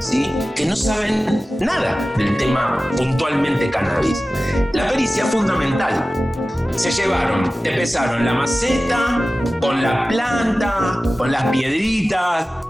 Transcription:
0.05 F1 A4
0.33 A3 C4
0.57 C2
0.83 A3 C4
1.05 F1
1.28 A3 C4
1.49 A3 C4
1.70 F#1 A#4
1.97 A#3 C#4
2.18 C#2 C#5
2.45 A#3 C#4
2.64 F#1 C5
2.71 A#4
2.79 C5
2.90 A#3 C#4 A#4
3.10 A#3 C#4 A4
3.31 F#1 A#4
3.57 A#3 C#4
3.79 C#2 C#5
3.86 C5
3.95 C#5
4.06 A#3 C#4
4.27 F#1 C5
4.53 A#3 C#4 A#4
4.73 A#3 C#4 F#4
4.92 F1 A4
5.22 A3 C4
5.42 C2 C#5
5.70 A3 C4 C5
5.92 F1 A4
6.16 A3 C4
6.36 A3 C4 A4
6.55 A#1 A#4
6.66 C5
6.75 A#4
6.83 A#3 C#4
7.05 F2
7.31 C#4
7.35 A#3
7.54 A#1
7.78 A#3 C#4
7.98 A#3 C#4
8.18 A#1 A#3 C#4 A#4
8.45 A#3 C#4
8.67 F2 A#3 C#4 C#5
8.94 A#3 C#4
9.16 A#1 A#3 C#4 C5
9.40 A#3 C#4 A#4
9.45 A#4
9.52 A#4
9.60 A#3 C#4 F#4
9.80 A#1 A#3 C#4 F4
10.08 A#3 C#4
10.29 F2 A#3 C#4
10.58 A#3 C#4
10.78 A#1 A#3 C#4
11.03 A#3 C#4
11.23 A#3 C#4
11.42 F1 A3 C4 C5

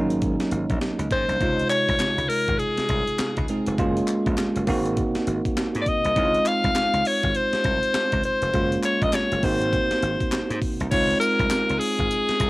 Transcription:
Already playing: G#1 F#3 A#3 C#4 D#4
0.10 closed hi-hat
0.22 kick, closed hi-hat
0.40 snare, closed hi-hat
0.51 G#1, closed hi-hat
0.70 A#1, kick, closed hi-hat
0.81 snare, closed hi-hat
0.99 C#2, closed hi-hat
1.11 G#2 C5, kick, closed hi-hat
1.28 C2, closed hi-hat
1.40 C#2 C3 G#3 D#4 F4, kick, closed hi-hat
1.59 closed hi-hat
1.70 C#5, clap, closed hi-hat
1.89 C2, kick, closed hi-hat
1.99 muted slap bass stroke, snare, clap, closed hi-hat
2.18 C#2, closed hi-hat
2.29 A#4, open hi-hat
2.48 G#1, kick, closed hi-hat
2.59 G#4, closed hi-hat
2.77 muted slap bass stroke, snare, closed hi-hat
2.89 C2, kick, closed hi-hat
3.07 closed hi-hat
3.19 muted slap bass stroke, snare, clap, closed hi-hat
3.37 C#2, kick, closed hi-hat
3.48 G#3 C4 D#4 G#4, closed hi-hat
3.66 F1, closed hi-hat
3.78 F#1 G#3 A#3 C#4 F4, kick, closed hi-hat
3.97 closed hi-hat
4.08 clap, closed hi-hat
4.26 A#1, kick, closed hi-hat
4.38 snare, clap, closed hi-hat
4.56 F#1, closed hi-hat
4.67 G#1 A#3 C4 D#4 F#4, kick, open hi-hat
4.86 closed hi-hat
4.97 kick, closed hi-hat
5.15 muted slap bass stroke, snare, closed hi-hat
5.27 G#1, closed hi-hat
5.45 kick, closed hi-hat
5.57 snare, clap, closed hi-hat
5.75 G#2, closed hi-hat
5.82 D5
5.86 D#5, kick, closed hi-hat
6.05 C2, closed hi-hat
6.16 C#2 G#3 C4 D#4 E4, kick, closed hi-hat
6.25 F4
6.34 closed hi-hat
6.45 F5, clap, closed hi-hat
6.64 C2, kick, closed hi-hat
6.75 muted slap bass stroke, snare, clap, closed hi-hat
6.93 C#2, closed hi-hat
7.05 C#5, open hi-hat
7.23 G#1, kick, closed hi-hat
7.34 C5, closed hi-hat
7.53 muted slap bass stroke, snare, closed hi-hat
7.64 C2, kick, closed hi-hat
7.83 closed hi-hat
7.94 muted slap bass stroke, snare, clap, closed hi-hat
8.12 C#2, kick, closed hi-hat
8.23 C5, closed hi-hat
8.42 F1, closed hi-hat
8.54 F#1 G#3 A#3 C#4 F4, kick, closed hi-hat
8.72 closed hi-hat
8.83 C#5, clap, closed hi-hat
9.02 A#1 D#5, kick, closed hi-hat
9.13 C#5, snare, clap, closed hi-hat
9.32 F#1, closed hi-hat
9.43 G#1 A#3 C4 D#4 F#4 C5, kick, open hi-hat
9.62 closed hi-hat
9.73 kick, closed hi-hat
9.91 muted slap bass stroke, snare, closed hi-hat
10.03 G#1, closed hi-hat
10.21 kick, closed hi-hat
10.32 snare, clap, closed hi-hat
10.50 G#2, closed hi-hat
10.62 kick, open hi-hat
10.80 C2, closed hi-hat
10.91 C#2 G#3 C4 D#4 F4 C#5, kick, closed hi-hat, crash, tambourine
11.10 closed hi-hat
11.20 A#4, closed hi-hat, tambourine
11.39 C2, kick, closed hi-hat
11.50 snare, clap, closed hi-hat, tambourine
11.70 C#2, closed hi-hat
11.79 G#4, open hi-hat
11.99 G#1, kick, closed hi-hat
12.11 closed hi-hat, tambourine
12.29 muted slap bass stroke, snare, closed hi-hat
12.40 C2, kick, closed hi-hat, tambourine

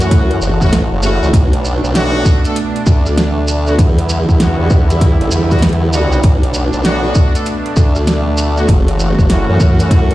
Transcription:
Already playing: F#2 E3 A3 F#4
0.00 A3 C#4 E4 F#4, closed hi-hat, shekere
0.11 kick, closed hi-hat, shekere
0.31 closed hi-hat
0.42 F#1, shekere
0.61 A3 C#4 E4 F#4, kick, cross-stick, shekere
0.72 A1, snare, closed hi-hat, shekere
0.92 F#1
1.03 A3 C#4 E4 F#4, shekere
1.22 C#2, shekere
1.33 B1 B2 D4, kick, closed hi-hat, shekere
1.53 closed hi-hat
1.65 shekere
1.84 B1, shekere
1.95 A3 B3 D4 F#4, snare, closed hi-hat, shekere
2.25 kick, shekere
2.45 A3 B3 D4 A4, closed hi-hat, shekere
2.56 closed hi-hat, shekere
2.76 closed hi-hat
2.86 D2, kick, shekere
3.06 cross-stick, shekere
3.18 snare, closed hi-hat, shekere
3.37 cross-stick
3.48 shekere
3.67 A3 B3 D4 F#4, shekere
3.78 E2 D3 G3 E4, kick, closed hi-hat, shekere
3.98 cross-stick, closed hi-hat
4.09 shekere
4.29 E2, kick, shekere
4.40 G3 B3 D4 F#4, snare, closed hi-hat, shekere
4.59 E2
4.70 E2, kick, shekere
4.90 G3 B3 D4 E4, closed hi-hat, shekere
5.01 kick, closed hi-hat, shekere
5.21 A1, closed hi-hat
5.31 E2, shekere
5.51 G3 B3 D4 F#4, kick, cross-stick, closed hi-hat, shekere
5.59 snare, closed hi-hat, shekere
5.62 closed hi-hat
5.69 closed hi-hat
5.73 closed hi-hat
5.93 G3 B3 D4 F#4, shekere
6.12 shekere
6.23 B1 B2 A3 D4, kick, closed hi-hat, shekere
6.43 closed hi-hat
6.54 shekere
6.73 B1, shekere
6.84 A3 B3 D4 F#4, snare, closed hi-hat, shekere
7.15 kick, shekere
7.35 A3 B3 D4 A4, closed hi-hat, shekere
7.46 closed hi-hat, shekere
7.66 closed hi-hat
7.76 D2, kick, shekere
7.95 cross-stick, shekere
8.07 snare, closed hi-hat, shekere
8.27 cross-stick
8.37 shekere
8.57 A3 B3 D4 F#4, shekere
8.68 F#1 E3 F#4, kick, closed hi-hat, shekere
8.88 cross-stick, closed hi-hat
8.99 shekere
9.19 F#1, kick, shekere
9.29 A3 C#4 E4 F#4, snare, closed hi-hat, shekere
9.49 F#2
9.60 F#2, kick, shekere
9.79 A3 C#4 E4 F#4, closed hi-hat, shekere
9.91 kick, closed hi-hat, shekere
10.11 closed hi-hat

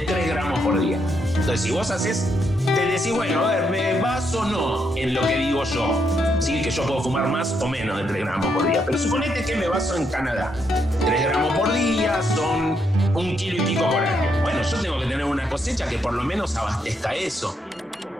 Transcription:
0.07 F#2 F#4
0.56 D4
0.71 D#3 F#3 B3
1.35 F#2 D#4
1.99 F#3 B3 D#4
2.64 E3 G4
3.15 D4
3.28 B3 E4 G4
3.78 E4
3.92 B2
4.56 B3 E4 G4
5.15 G4
5.21 A2 E4
5.72 D4
5.86 A3 C4 E4
6.18 E4
6.50 E2
7.14 G3 B3 E4
7.79 D3
8.42 A3 D4 F#4 D5
8.59 E4 E5
8.74 F#4 F#5
8.92 D4 D#5
8.97 D5
9.08 A2
9.73 A3 D4 F#4
10.36 A2
10.69 F#4 F#5
11.00 A3 D4 F#4 A4 A5
11.34 F#4 F#5
11.50 E4 E5
11.65 A2 D4 D5
11.98 E4 E5
12.14 F#4 F#5
12.29 A3 D4 F#4 F#5
12.94 G2
13.57 G3 B3 D4
13.62 D5
13.76 E4 E5
13.91 G4 G5
14.06 D4 D5
14.22 D3

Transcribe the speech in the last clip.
3 gramos por día. Entonces, si vos haces, te decís, bueno, a ver, ¿me vas o no en lo que digo yo? Sí, que yo puedo fumar más o menos de 3 gramos por día. Pero suponete que me baso en Canadá. 3 gramos por día son un kilo y pico por año. Bueno, yo tengo que tener una cosecha que por lo menos abastezca eso.